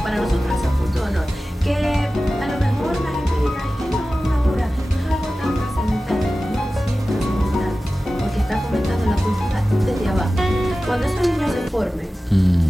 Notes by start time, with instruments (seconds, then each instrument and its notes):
Already playing: upright bass A#1, grand piano A#5
0.00 grand piano G#5
0.17 grand piano F#3 B3 F4 A#4 G#5, ride
0.29 upright bass B1, hi-hat pedal, ride
0.40 snare
0.50 grand piano A#5, snare, ride
0.62 upright bass C#2, grand piano B5, snare, ride
0.83 kick
0.95 upright bass D#2, hi-hat pedal, ride
1.16 kick, ride
1.28 upright bass F2, hi-hat pedal, ride
1.61 upright bass F#2, ride
1.81 grand piano F5, snare
1.94 upright bass G#2, hi-hat pedal, ride
1.99 grand piano F#5
2.14 grand piano D#3 G#3 C#4 F#4 D#5, ride
2.26 upright bass A#2, ride
2.31 grand piano F5
2.48 grand piano F#5, snare
2.60 upright bass G#2, grand piano G#5, ride
2.72 snare
2.79 grand piano F#3 B3 F4 A#4, muted upright bass stroke, snare
2.92 upright bass C#2, grand piano C#6, hi-hat pedal, ride
3.14 grand piano A#5, ride
3.25 upright bass D#2, grand piano B5, hi-hat pedal, ride
3.36 upright bass B1
3.46 upright bass G#1, grand piano D#6, ride
3.58 upright bass G#1, grand piano C#6, ride
3.78 grand piano F#5, muted upright bass stroke, snare, ride
3.91 upright bass A#1, grand piano A#5, snare, hi-hat pedal, ride
4.12 grand piano D#6, kick, ride
4.24 upright bass B1, grand piano C#6, ride
4.44 grand piano D#3 G#3 C#4 F#4, kick
4.56 upright bass D#2, ride
4.68 upright bass B1
4.78 upright bass G#1, snare
4.90 upright bass F2, hi-hat pedal, ride
5.10 grand piano A#5, kick, ride
5.22 upright bass F#2, grand piano B5, hi-hat pedal, ride
5.41 grand piano C#3 F#3 B3 F4 D6, snare, ride
5.46 grand piano D#6
5.55 upright bass G#2, snare, ride
5.59 grand piano C#6
5.76 grand piano A#5, kick
5.88 upright bass B2, grand piano F#5, ride
6.09 grand piano D#3 G#3 C#4 F#4 D#5, muted upright bass stroke, ride
6.21 upright bass F#2, grand piano F5, hi-hat pedal, ride
6.42 grand piano F#5, ride
6.54 upright bass G#2, grand piano G#5, ride
6.74 grand piano C#5, kick
6.87 upright bass G#1, hi-hat pedal, ride
6.99 snare
7.08 grand piano D#3 G#3 C#4 F#4, snare, ride
7.20 upright bass A#1, grand piano C#6, snare, hi-hat pedal, ride
7.40 grand piano B5, kick, ride
7.52 upright bass G#1, grand piano D#3 G#3 C#4 F#4 A#5, ride
7.85 upright bass F#1, hi-hat pedal, ride
8.05 grand piano C#3 F#3 B3 F4 F#5, muted upright bass stroke, ride
8.18 upright bass B1, grand piano F5, ride
8.39 grand piano F#5, kick
8.50 upright bass C#2, grand piano G5, ride
8.55 grand piano G#5
8.71 grand piano D#3 G#3 C#4 F#4 C#5
8.84 upright bass F2, grand piano F#5, hi-hat pedal, ride
9.04 grand piano A#5, kick
9.17 upright bass F#2, hi-hat pedal, ride
9.21 grand piano B5
9.38 grand piano G#5, ride
9.50 upright bass G#2, ride
9.70 grand piano D#3 G#3 C#4 F#4
9.82 upright bass F2
9.94 snare
10.05 floor tom
10.16 upright bass F#2, snare, hi-hat pedal
10.36 tenor saxophone F#4, kick, crash
10.48 upright bass G#2, grand piano D#3 G#3 C#4 F#4 B4
10.60 snare
10.70 tenor saxophone F4, snare, ride
10.82 tenor saxophone D#4, snare, hi-hat pedal, ride
11.02 tenor saxophone F#4, kick, ride
11.15 tenor saxophone F4, hi-hat pedal
11.35 tenor saxophone D#4, ride
11.47 upright bass D#2, grand piano F3 A#3 D#4 G#4 C#5, snare, ride
11.51 tenor saxophone B3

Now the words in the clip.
Para nosotros es el punto de honor. Que a lo mejor la gente dirá, es que no, una obra no es algo tan trascendental. No, sí es trascendental, porque está fomentando la cultura desde abajo. Cuando esos niños se formen, Mm.